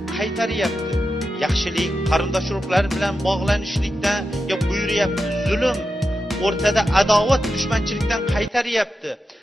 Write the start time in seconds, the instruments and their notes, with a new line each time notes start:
Already playing: slap bass D#2, fm electric piano F#3 A#3 D#4 F#4 A#4 F#5, analog synth pad A#3 D#4 F#4
0.08 lead electric guitar F#4, closed hi-hat
0.36 fm electric piano F#3 A#3 D#4 F#4 A#4, clap, closed hi-hat
0.51 slap bass D2
0.64 slap bass D#2, fm electric piano F#3 A#3 D#4 F#4 A#4, lead electric guitar A#4, snare, clap, closed hi-hat, tambourine
0.79 closed hi-hat
0.92 slap bass D2, fm electric piano F#3 A#3 D#4 F#4 A#4, kick, closed hi-hat
1.21 fm electric piano F#3 A#3 D#4 F#4 A#4, lead electric guitar G#4, closed hi-hat
1.49 slap bass D#2, fm electric piano F#3 A#3 D#4 F#4 A#4, kick, closed hi-hat
1.77 slap bass D2, fm electric piano F#3 A#3 D#4 F#4 A#4, lead electric guitar G4, snare, clap, closed hi-hat, tambourine
2.06 slap bass C2, analog synth pad C3 D#4, fm electric piano A#3 C4 D#4 G4 A#4, kick, open hi-hat
2.35 closed hi-hat
2.62 fm electric piano A#3 C4 D#4 G4 A#4, clap, closed hi-hat
2.77 slap bass C2, kick, closed hi-hat
2.91 slap bass D2, fm electric piano A#3 C4 D#4 G4 A#4, snare, clap, closed hi-hat, tambourine
3.05 closed hi-hat
3.19 slap bass C2, fm electric piano A#3 C4 D#4 G4 A#4, closed hi-hat
3.47 fm electric piano A#3 C4 D#4 G4 A#4, kick, closed hi-hat
3.76 slap bass D2, fm electric piano A#3 C4 D#4 G4 A#4, kick, closed hi-hat
4.04 slap bass C2, fm electric piano A#3 C4 D#4 G4 A#4, snare, clap, closed hi-hat, tambourine
4.32 slap bass F1, fm electric piano A#3 C4 D#4 G4 A#4, open hi-hat
4.55 lead electric guitar C5
4.61 slap bass A#1, fm electric piano F3 A#3 D#4 F4 A#4, analog synth pad F3, lead electric guitar A#4, kick, closed hi-hat
4.89 fm electric piano F3 A#3 D#4 F4 A#4, clap, closed hi-hat
5.04 slap bass C2
5.17 slap bass A#1, fm electric piano F3 A#3 D#4 F4 A#4, lead electric guitar D5, snare, clap, closed hi-hat, tambourine
5.32 closed hi-hat
5.45 slap bass C2, fm electric piano F3 A#3 D#4 F4 A#4, lead electric guitar D5, kick, closed hi-hat
5.74 fm electric piano F3 A#3 D#4 F4 A#4, lead electric guitar D#5, closed hi-hat
6.02 slap bass A#1, fm electric piano F3 A#3 D#4 F4 A#4, kick, closed hi-hat
6.30 slap bass A#1, fm electric piano F3 A#3 D#4 F4 A#4, lead electric guitar A#4, snare, clap, closed hi-hat, tambourine
6.58 slap bass C2, fm electric piano F3 A#3 D#4 F4 A#4, open hi-hat
6.87 slap bass F1, analog synth pad F3 G#4, fm electric piano G#3 C4 D#4 F4 G#4, lead electric guitar C5, kick, closed hi-hat
7.15 fm electric piano G#3 C4 D#4 F4 G#4, clap, closed hi-hat
7.30 slap bass G1, kick
7.43 slap bass F1, fm electric piano G#3 C4 D#4 F4 G#4, lead electric guitar G#4, snare, clap, closed hi-hat, tambourine
7.58 closed hi-hat
7.72 slap bass G1, fm electric piano G#3 C4 D#4 F4 G#4, kick, closed hi-hat
8.00 fm electric piano G#3 C4 D#4 F4 G#4, lead electric guitar A#4, kick, closed hi-hat
8.28 slap bass F1, fm electric piano G#3 C4 D#4 F4 G#4, lead electric guitar C5, kick, closed hi-hat